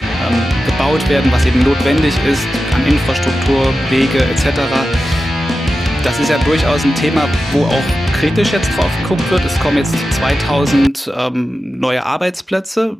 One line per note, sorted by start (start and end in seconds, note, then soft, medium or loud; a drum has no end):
0.00 0.13 A1 medium
0.00 0.14 A2 medium
0.00 0.15 E3 loud
0.00 0.16 A3 loud
0.14 0.48 F2 medium
0.14 0.50 F3 loud
0.14 0.51 C4 loud
0.14 0.51 F4 loud
0.32 snare loud
0.32 crash medium
0.51 0.68 B1 loud
0.51 0.68 B2 medium
0.51 0.69 F#3 loud
0.51 0.70 B3 loud
0.51 kick loud
0.69 1.21 B1 medium
0.69 1.23 B2 medium
0.69 1.24 F#3 medium
0.69 1.25 B3 loud
0.69 kick loud
0.69 crash medium
1.06 kick medium
1.24 1.42 C2 medium
1.24 1.42 C3 medium
1.24 1.43 G3 medium
1.24 1.43 C4 loud
1.24 floor tom medium
1.43 1.60 A1 medium
1.43 1.60 A2 loud
1.43 1.61 E3 loud
1.43 1.61 A3 loud
1.43 kick loud
1.43 splash medium
1.43 crash medium
1.61 1.96 F2 medium
1.61 1.97 F3 loud
1.61 1.98 C4 medium
1.61 1.98 F4 loud
1.61 kick loud
1.80 snare loud
1.80 crash medium
1.97 2.15 B1 loud
1.97 2.15 B2 medium
1.97 2.16 F#3 loud
1.97 2.17 B3 loud
1.97 kick loud
2.16 2.34 C2 loud
2.16 2.34 C3 medium
2.16 2.34 G3 loud
2.16 2.35 C4 loud
2.16 kick loud
2.16 crash medium
2.35 2.69 A1 medium
2.35 2.71 A2 medium
2.35 2.70 E3 medium
2.35 2.72 A3 loud
2.53 snare loud
2.53 crash medium
2.71 2.89 E2 loud
2.71 2.89 E3 loud
2.71 2.90 B3 loud
2.71 2.90 E4 loud
2.71 kick loud
2.90 3.08 A1 loud
2.90 3.08 A2 medium
2.90 3.09 E3 loud
2.90 3.09 A3 loud
2.90 kick loud
2.90 crash medium
3.08 3.43 F2 medium
3.08 3.45 F3 medium
3.08 3.46 C4 medium
3.08 3.46 F4 loud
3.27 snare loud
3.27 crash medium
3.45 3.63 B1 loud
3.45 3.64 B2 medium
3.45 3.64 F#3 loud
3.45 3.64 B3 loud
3.45 kick loud
3.64 3.81 C2 medium
3.64 3.83 C3 loud
3.64 3.83 G3 loud
3.64 3.83 C4 loud
3.64 kick loud
3.64 crash medium
3.82 4.17 A1 medium
3.82 4.20 A2 loud
3.82 4.19 E3 loud
3.82 4.21 A3 loud
4.01 snare loud
4.01 crash medium
4.20 4.37 E2 medium
4.20 4.37 E3 medium
4.20 4.38 B3 loud
4.20 4.39 E4 loud
4.20 kick loud
4.38 4.55 D2 medium
4.38 4.56 D3 medium
4.38 4.56 A3 medium
4.38 4.57 D4 loud
4.38 kick loud
4.38 crash medium
4.56 4.91 A#2 medium
4.56 4.93 A#3 loud
4.56 4.93 F4 loud
4.56 4.94 A#4 loud
4.75 snare loud
4.75 crash medium
4.94 5.11 E2 loud
4.94 5.11 E3 loud
4.94 5.12 B3 loud
4.94 5.12 E4 loud
4.94 kick loud
4.94 crash loud
5.12 5.63 E2 loud
5.12 5.67 E3 medium
5.12 5.67 B3 loud
5.12 5.68 E4 loud
5.12 kick loud
5.12 crash medium
5.49 snare loud
5.49 crash medium
5.67 5.85 F2 medium
5.67 5.85 F3 medium
5.67 5.86 C4 medium
5.67 5.86 F4 loud
5.67 kick loud
5.67 crash loud
5.85 6.03 D2 medium
5.85 6.03 D3 medium
5.85 6.04 A3 loud
5.85 6.04 D4 loud
5.85 kick loud
5.85 crash medium
6.04 6.39 A#2 medium
6.04 6.41 A#3 medium
6.04 6.41 F4 loud
6.04 6.41 A#4 medium
6.23 snare loud
6.23 crash medium
6.41 6.58 E2 loud
6.41 6.58 E3 loud
6.41 6.59 B3 medium
6.41 6.59 E4 medium
6.41 kick loud
6.41 crash loud
6.59 7.11 E2 loud
6.59 7.14 E3 loud
6.59 7.15 B3 medium
6.59 7.15 E4 loud
6.59 kick loud
6.59 crash medium
6.98 snare medium
7.15 7.32 F2 medium
7.15 7.33 F3 medium
7.15 7.33 C4 loud
7.15 7.34 F4 medium
7.15 snare medium
7.33 7.51 A1 medium
7.33 7.50 A2 loud
7.33 7.50 E3 medium
7.33 7.52 A3 medium
7.33 kick loud
7.33 crash loud
7.51 7.69 A1 medium
7.51 7.67 A2 medium
7.51 7.66 E3 medium
7.70 7.88 C2 medium
7.70 7.87 C3 medium
7.70 7.88 G3 medium
7.70 7.87 C4 loud
7.70 snare loud
7.70 ride bell medium
7.87 8.06 F2 medium
7.87 8.06 F3 medium
7.87 8.06 C4 medium
7.87 8.07 F4 loud
7.87 kick loud
8.06 8.25 C2 medium
8.06 8.25 C3 medium
8.06 8.25 G3 loud
8.06 8.25 C4 loud
8.06 kick loud
8.06 ride bell medium
8.25 8.43 A1 medium
8.25 8.40 A2 medium
8.25 8.41 E3 medium
8.44 8.62 A1 loud
8.44 8.62 A2 medium
8.44 8.63 E3 medium
8.44 8.63 A3 loud
8.44 snare loud
8.44 ride bell medium
8.63 8.80 C2 medium
8.63 8.81 C3 medium
8.63 8.82 G3 medium
8.63 8.82 C4 loud
8.63 kick loud
8.82 8.99 A1 medium
8.82 8.99 A2 loud
8.82 9.00 E3 medium
8.82 9.00 A3 loud
8.82 kick loud
8.82 ride bell medium
9.00 9.17 A1 medium
9.00 9.15 A2 medium
9.00 9.15 E3 medium
9.18 9.36 C2 medium
9.18 9.36 C3 medium
9.18 9.37 G3 medium
9.18 9.37 C4 loud
9.18 snare loud
9.18 ride bell medium
9.37 9.54 F2 loud
9.37 9.55 F3 medium
9.37 9.55 C4 medium
9.37 9.56 F4 loud
9.37 kick loud
9.55 9.73 C2 medium
9.55 9.73 C3 medium
9.55 9.74 G3 loud
9.55 9.74 C4 loud
9.55 kick loud
9.55 ride bell medium
9.75 9.91 A1 medium
9.75 9.89 A2 medium
9.75 9.89 E3 medium
9.93 10.10 A1 medium
9.93 10.10 A2 medium
9.93 10.11 E3 medium
9.93 10.11 A3 loud
9.93 snare loud
9.93 ride bell medium
10.11 10.28 C2 medium
10.11 10.28 C3 medium
10.11 10.29 G3 medium
10.11 10.30 C4 loud
10.11 kick loud
10.29 10.47 A1 loud
10.29 10.46 A2 loud
10.29 10.47 E3 loud
10.29 10.48 A3 loud
10.29 kick loud
10.29 ride bell medium
10.48 10.65 A1 medium
10.48 10.63 A2 medium
10.48 10.63 E3 medium
10.66 10.83 C2 medium
10.66 10.84 C3 medium
10.66 10.85 G3 medium
10.66 10.84 C4 medium
10.66 snare loud
10.66 ride bell medium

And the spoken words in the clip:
ähm, gebaut werden, was eben notwendig ist an Infrastruktur, Wege etc. Das ist ja durchaus ein Thema, wo auch kritisch jetzt drauf geguckt wird. Es kommen jetzt 2000 ähm, neue Arbeitsplätze.